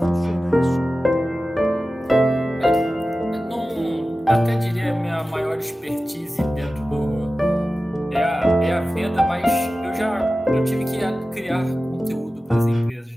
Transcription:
0, 0, Header, 1, 2, 480
1, 0, Start_track
1, 0, Key_signature, -1, "major"
1, 0, Tempo, 1041667
1, 12, Time_signature, 4, 2, 24, 8
1, 972, Tempo, 1090909
1, 1932, Tempo, 1043478
1, 3372, Tempo, 1011804
1, 5974, End_track
2, 0, Start_track
2, 0, Title_t, "Grand piano"
2, 0, Program_c, 0, 0
2, 0, Control_c, 0, 64, 127
2, 8, Note_on_c, 0, 41, 63
2, 18, Control_c, 0, 64, 0
2, 101, Control_c, 0, 64, 127
2, 243, Note_on_c, 0, 70, 65
2, 244, Note_on_c, 0, 48, 50
2, 484, Note_on_c, 0, 52, 46
2, 484, Note_on_c, 0, 72, 72
2, 491, Note_off_c, 0, 70, 0
2, 722, Note_on_c, 0, 74, 76
2, 729, Note_on_c, 0, 57, 52
2, 735, Note_off_c, 0, 72, 0
2, 966, Note_off_c, 0, 48, 0
2, 967, Note_on_c, 0, 76, 91
2, 972, Note_on_c, 0, 48, 47
2, 973, Note_on_c, 0, 72, 60
2, 975, Note_on_c, 0, 69, 63
2, 977, Note_off_c, 0, 74, 0
2, 1202, Note_off_c, 0, 72, 0
2, 1202, Note_on_c, 0, 77, 77
2, 1204, Note_off_c, 0, 69, 0
2, 1207, Note_off_c, 0, 52, 0
2, 1208, Note_on_c, 0, 72, 55
2, 1210, Note_on_c, 0, 69, 58
2, 1214, Note_off_c, 0, 76, 0
2, 1214, Note_on_c, 0, 52, 51
2, 1449, Note_off_c, 0, 57, 0
2, 1456, Note_on_c, 0, 57, 49
2, 1674, Note_off_c, 0, 77, 0
2, 1693, Note_off_c, 0, 52, 0
2, 1700, Note_on_c, 0, 52, 47
2, 1913, Note_off_c, 0, 41, 0
2, 1914, Note_off_c, 0, 72, 0
2, 1915, Note_off_c, 0, 48, 0
2, 1915, Note_off_c, 0, 69, 0
2, 1920, Note_off_c, 0, 57, 0
2, 1923, Note_on_c, 0, 79, 75
2, 1928, Note_off_c, 0, 52, 0
2, 1930, Note_on_c, 0, 74, 57
2, 1935, Note_on_c, 0, 46, 51
2, 1940, Control_c, 0, 64, 0
2, 2014, Control_c, 0, 64, 127
2, 2177, Note_on_c, 0, 62, 41
2, 2420, Note_on_c, 0, 67, 40
2, 2655, Note_off_c, 0, 62, 0
2, 2662, Note_on_c, 0, 62, 42
2, 2879, Note_off_c, 0, 46, 0
2, 2883, Note_off_c, 0, 67, 0
2, 2891, Note_off_c, 0, 62, 0
2, 2896, Note_on_c, 0, 38, 52
2, 2903, Control_c, 0, 64, 0
2, 2980, Control_c, 0, 64, 127
2, 3136, Note_on_c, 0, 50, 43
2, 3352, Note_off_c, 0, 74, 0
2, 3358, Note_on_c, 0, 74, 72
2, 3370, Note_on_c, 0, 53, 41
2, 3413, Note_off_c, 0, 79, 0
2, 3606, Note_off_c, 0, 50, 0
2, 3613, Note_on_c, 0, 50, 43
2, 3719, Note_on_c, 0, 77, 71
2, 3742, Note_off_c, 0, 74, 0
2, 3840, Note_off_c, 0, 38, 0
2, 3843, Note_off_c, 0, 53, 0
2, 3844, Note_on_c, 0, 76, 80
2, 3850, Note_off_c, 0, 50, 0
2, 3854, Note_off_c, 0, 77, 0
2, 3857, Note_on_c, 0, 41, 53
2, 3866, Control_c, 0, 64, 0
2, 3866, Note_on_c, 0, 69, 58
2, 3938, Control_c, 0, 64, 127
2, 4100, Note_on_c, 0, 57, 48
2, 4207, Note_on_c, 0, 79, 77
2, 4225, Note_off_c, 0, 76, 0
2, 4328, Note_on_c, 0, 77, 76
2, 4339, Note_off_c, 0, 79, 0
2, 4343, Note_on_c, 0, 60, 45
2, 4578, Note_off_c, 0, 57, 0
2, 4585, Note_on_c, 0, 57, 45
2, 4688, Note_on_c, 0, 76, 63
2, 4708, Note_off_c, 0, 77, 0
2, 4808, Note_off_c, 0, 69, 0
2, 4817, Note_on_c, 0, 72, 65
2, 4820, Note_off_c, 0, 76, 0
2, 4824, Note_on_c, 0, 48, 50
2, 4833, Note_on_c, 0, 69, 45
2, 5055, Note_off_c, 0, 57, 0
2, 5062, Note_on_c, 0, 57, 49
2, 5281, Note_off_c, 0, 60, 0
2, 5299, Note_off_c, 0, 48, 0
2, 5306, Note_on_c, 0, 48, 44
2, 5515, Note_off_c, 0, 72, 0
2, 5536, Note_off_c, 0, 57, 0
2, 5543, Note_on_c, 0, 57, 48
2, 5756, Note_off_c, 0, 41, 0
2, 5761, Note_off_c, 0, 69, 0
2, 5765, Note_off_c, 0, 48, 0
2, 5771, Note_off_c, 0, 57, 0
2, 5782, Control_c, 0, 64, 0
2, 5783, Note_on_c, 0, 46, 65
2, 5874, Control_c, 0, 64, 127
2, 5974, Note_off_c, 0, 46, 0
2, 5974, End_track
0, 0, End_of_file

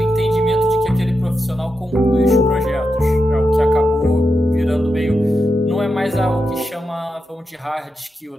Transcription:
0, 0, Header, 1, 3, 480
1, 0, Start_track
1, 0, Key_signature, 0, "minor"
1, 0, Tempo, 700935
1, 1327, Time_signature, 12, 3, 24, 8
1, 5593, End_track
2, 0, Start_track
2, 0, Title_t, "Tonewheel organ"
2, 0, Program_c, 0, 16
2, 0, Note_on_c, 0, 69, 95
2, 589, Note_off_c, 0, 69, 0
2, 1316, Note_on_c, 0, 48, 53
2, 1321, Note_on_c, 0, 55, 48
2, 1330, Note_on_c, 0, 59, 62
2, 1345, Note_on_c, 0, 67, 100
2, 1569, Note_off_c, 0, 67, 0
2, 1578, Note_on_c, 0, 69, 114
2, 1641, Note_off_c, 0, 48, 0
2, 1643, Note_off_c, 0, 55, 0
2, 1648, Note_off_c, 0, 59, 0
2, 1805, Note_off_c, 0, 69, 0
2, 1811, Note_on_c, 0, 72, 93
2, 2042, Note_off_c, 0, 72, 0
2, 2057, Note_on_c, 0, 69, 109
2, 2750, Note_on_c, 0, 50, 53
2, 2751, Note_off_c, 0, 69, 0
2, 2752, Note_on_c, 0, 56, 48
2, 2760, Note_on_c, 0, 59, 59
2, 4171, Note_off_c, 0, 50, 0
2, 4171, Note_off_c, 0, 56, 0
2, 4176, Note_off_c, 0, 59, 0
2, 4194, Note_on_c, 0, 64, 62
2, 4195, Note_on_c, 0, 60, 62
2, 4195, Note_on_c, 0, 67, 70
2, 4196, Note_on_c, 0, 71, 61
2, 4533, Note_off_c, 0, 60, 0
2, 4533, Note_off_c, 0, 64, 0
2, 4533, Note_off_c, 0, 67, 0
2, 4533, Note_off_c, 0, 71, 0
2, 5593, End_track
3, 0, Start_track
3, 0, Title_t, "Fingered electric bass"
3, 0, Program_c, 1, 33
3, 0, Note_on_c, 1, 33, 92
3, 581, Note_off_c, 1, 33, 0
3, 604, Note_on_c, 1, 35, 96
3, 1304, Note_off_c, 1, 35, 0
3, 1335, Note_on_c, 1, 36, 92
3, 2030, Note_off_c, 1, 36, 0
3, 2046, Note_on_c, 1, 38, 96
3, 2745, Note_off_c, 1, 38, 0
3, 2766, Note_on_c, 1, 40, 90
3, 3465, Note_off_c, 1, 40, 0
3, 3486, Note_on_c, 1, 44, 93
3, 4184, Note_off_c, 1, 44, 0
3, 4204, Note_on_c, 1, 33, 87
3, 4428, Note_off_c, 1, 33, 0
3, 5593, End_track
0, 0, End_of_file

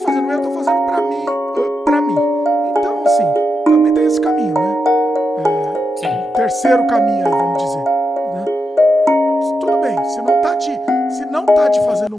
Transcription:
0, 0, Header, 1, 2, 480
1, 0, Start_track
1, 0, Key_signature, -5, "major"
1, 0, Tempo, 597610
1, 60, Time_signature, 3, 2, 24, 8
1, 5340, Tempo, 603622
1, 9653, End_track
2, 0, Start_track
2, 0, Title_t, "Music box"
2, 0, Program_c, 0, 10
2, 60, Note_on_c, 0, 80, 80
2, 61, Note_on_c, 0, 61, 51
2, 304, Note_on_c, 0, 73, 38
2, 520, Note_off_c, 0, 80, 0
2, 541, Note_on_c, 0, 77, 42
2, 541, Note_on_c, 0, 82, 83
2, 685, Note_off_c, 0, 73, 0
2, 783, Note_on_c, 0, 68, 42
2, 923, Note_off_c, 0, 77, 0
2, 999, Note_off_c, 0, 82, 0
2, 1023, Note_on_c, 0, 85, 83
2, 1024, Note_on_c, 0, 73, 45
2, 1163, Note_off_c, 0, 68, 0
2, 1258, Note_on_c, 0, 68, 46
2, 1403, Note_off_c, 0, 73, 0
2, 1464, Note_off_c, 0, 61, 0
2, 1479, Note_off_c, 0, 85, 0
2, 1497, Note_off_c, 0, 68, 0
2, 1500, Note_on_c, 0, 62, 53
2, 1502, Note_on_c, 0, 82, 91
2, 1739, Note_on_c, 0, 74, 42
2, 1974, Note_on_c, 0, 77, 48
2, 2120, Note_off_c, 0, 74, 0
2, 2189, Note_off_c, 0, 82, 0
2, 2214, Note_on_c, 0, 80, 82
2, 2215, Note_on_c, 0, 68, 49
2, 2358, Note_off_c, 0, 77, 0
2, 2445, Note_off_c, 0, 80, 0
2, 2456, Note_on_c, 0, 74, 48
2, 2456, Note_on_c, 0, 77, 84
2, 2600, Note_off_c, 0, 68, 0
2, 2696, Note_on_c, 0, 68, 49
2, 2844, Note_off_c, 0, 74, 0
2, 2910, Note_off_c, 0, 62, 0
2, 2922, Note_off_c, 0, 77, 0
2, 2940, Note_off_c, 0, 68, 0
2, 2941, Note_on_c, 0, 63, 60
2, 2942, Note_on_c, 0, 84, 109
2, 3184, Note_on_c, 0, 70, 45
2, 3423, Note_on_c, 0, 78, 50
2, 3566, Note_off_c, 0, 70, 0
2, 3633, Note_off_c, 0, 84, 0
2, 3660, Note_on_c, 0, 82, 76
2, 3661, Note_on_c, 0, 73, 46
2, 3805, Note_off_c, 0, 78, 0
2, 3890, Note_off_c, 0, 82, 0
2, 3902, Note_on_c, 0, 78, 95
2, 3903, Note_on_c, 0, 70, 50
2, 4044, Note_off_c, 0, 73, 0
2, 4141, Note_on_c, 0, 73, 51
2, 4284, Note_off_c, 0, 70, 0
2, 4347, Note_off_c, 0, 63, 0
2, 4361, Note_off_c, 0, 78, 0
2, 4378, Note_on_c, 0, 68, 62
2, 4379, Note_off_c, 0, 73, 0
2, 4379, Note_on_c, 0, 80, 97
2, 4619, Note_on_c, 0, 72, 45
2, 4859, Note_on_c, 0, 78, 48
2, 5003, Note_off_c, 0, 72, 0
2, 5071, Note_off_c, 0, 80, 0
2, 5089, Note_off_c, 0, 78, 0
2, 5098, Note_on_c, 0, 78, 74
2, 5099, Note_on_c, 0, 72, 45
2, 5311, Note_off_c, 0, 68, 0
2, 5330, Note_off_c, 0, 78, 0
2, 5339, Note_on_c, 0, 61, 54
2, 5340, Note_off_c, 0, 72, 0
2, 5341, Note_on_c, 0, 77, 82
2, 5575, Note_off_c, 0, 77, 0
2, 5581, Note_on_c, 0, 73, 39
2, 5585, Note_on_c, 0, 77, 44
2, 5798, Note_off_c, 0, 73, 0
2, 5801, Note_off_c, 0, 77, 0
2, 5807, Note_off_c, 0, 61, 0
2, 5822, Note_on_c, 0, 80, 78
2, 5823, Note_on_c, 0, 68, 50
2, 5878, Note_on_c, 0, 82, 62
2, 5879, Note_off_c, 0, 80, 0
2, 5934, Note_on_c, 0, 80, 80
2, 5935, Note_off_c, 0, 82, 0
2, 6059, Note_on_c, 0, 73, 38
2, 6303, Note_on_c, 0, 77, 41
2, 6448, Note_off_c, 0, 73, 0
2, 6545, Note_on_c, 0, 73, 36
2, 6690, Note_off_c, 0, 77, 0
2, 6756, Note_off_c, 0, 80, 0
2, 6760, Note_off_c, 0, 68, 0
2, 6785, Note_on_c, 0, 68, 51
2, 6787, Note_off_c, 0, 73, 0
2, 7028, Note_on_c, 0, 72, 35
2, 7031, Note_on_c, 0, 75, 40
2, 7246, Note_off_c, 0, 72, 0
2, 7247, Note_off_c, 0, 75, 0
2, 7255, Note_off_c, 0, 68, 0
2, 7267, Note_on_c, 0, 61, 51
2, 7268, Note_on_c, 0, 82, 92
2, 7734, Note_off_c, 0, 61, 0
2, 7747, Note_on_c, 0, 68, 42
2, 7750, Note_on_c, 0, 77, 44
2, 7959, Note_off_c, 0, 82, 0
2, 7984, Note_on_c, 0, 80, 62
2, 8194, Note_off_c, 0, 68, 0
2, 8196, Note_off_c, 0, 77, 0
2, 8215, Note_off_c, 0, 80, 0
2, 8227, Note_on_c, 0, 77, 77
2, 8228, Note_on_c, 0, 68, 42
2, 8673, Note_off_c, 0, 68, 0
2, 8686, Note_off_c, 0, 77, 0
2, 8705, Note_on_c, 0, 60, 58
2, 8706, Note_on_c, 0, 78, 79
2, 9163, Note_off_c, 0, 78, 0
2, 9168, Note_off_c, 0, 60, 0
2, 9180, Note_on_c, 0, 80, 84
2, 9181, Note_on_c, 0, 68, 42
2, 9184, Note_on_c, 0, 75, 47
2, 9626, Note_off_c, 0, 68, 0
2, 9627, Note_off_c, 0, 75, 0
2, 9638, Note_off_c, 0, 80, 0
2, 9653, End_track
0, 0, End_of_file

